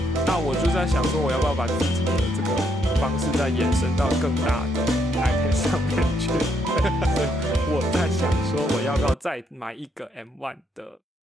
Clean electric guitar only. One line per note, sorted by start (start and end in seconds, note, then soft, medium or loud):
0.00 0.25 A2 medium
0.00 0.25 E3 medium
0.26 0.50 A2 medium
0.26 0.50 F#3 loud
0.52 0.64 A2 medium
0.52 0.64 F#3 medium
0.65 1.01 A2 medium
0.65 1.01 E3 medium
1.03 1.27 A2 medium
1.03 1.27 F#3 medium
1.29 1.40 A2 medium
1.29 1.41 F#3 medium
1.42 1.78 A2 medium
1.42 1.78 E3 medium
1.81 2.04 A2 medium
1.81 2.05 F#3 loud
2.07 2.17 A2 medium
2.07 2.18 F#3 medium
2.18 2.55 A2 medium
2.18 2.55 E3 medium
2.56 2.80 A2 medium
2.56 2.80 F#3 loud
2.83 2.94 A2 medium
2.83 2.94 F#3 medium
2.95 3.31 D3 medium
2.95 3.31 A3 medium
3.33 3.57 D3 medium
3.33 3.57 B3 loud
3.59 3.71 D3 medium
3.59 3.71 B3 medium
3.72 4.08 D3 medium
3.72 4.08 A3 medium
4.11 4.34 D3 medium
4.11 4.34 B3 medium
4.36 4.46 D3 medium
4.36 4.47 B3 medium
4.48 4.84 D3 medium
4.48 4.84 A3 loud
4.87 5.11 D3 medium
4.87 5.11 B3 medium
5.12 5.24 D3 medium
5.12 5.24 B3 medium
5.25 5.61 D3 medium
5.25 5.61 A3 loud
5.63 5.87 D3 medium
5.63 5.87 B3 loud
5.89 6.00 D3 medium
5.89 6.01 B3 medium
6.02 6.38 A2 medium
6.02 6.38 E3 medium
6.40 6.64 A2 medium
6.40 6.64 F#3 loud
6.66 6.77 A2 medium
6.66 6.78 F#3 loud
6.79 7.15 A2 medium
6.79 7.15 E3 loud
7.16 7.40 A2 medium
7.16 7.40 F#3 loud
7.42 7.52 A2 medium
7.42 7.54 F#3 medium
7.53 7.90 A2 medium
7.53 7.91 E3 medium
7.93 8.17 A2 medium
7.93 8.17 F#3 loud
8.19 8.30 A2 medium
8.19 8.31 F#3 medium
8.32 8.68 A2 medium
8.32 8.68 E3 loud
8.69 8.93 A2 medium
8.69 8.93 F#3 medium
8.96 9.07 A2 medium
8.96 9.08 F#3 medium
9.09 9.14 E2 medium
9.09 9.14 B2 medium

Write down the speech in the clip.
那我就在想说，我要不要把自己的这个方式再延伸到更大的 iPad 上面去？对，所以 我在想说，我要不要再买一个 M One 的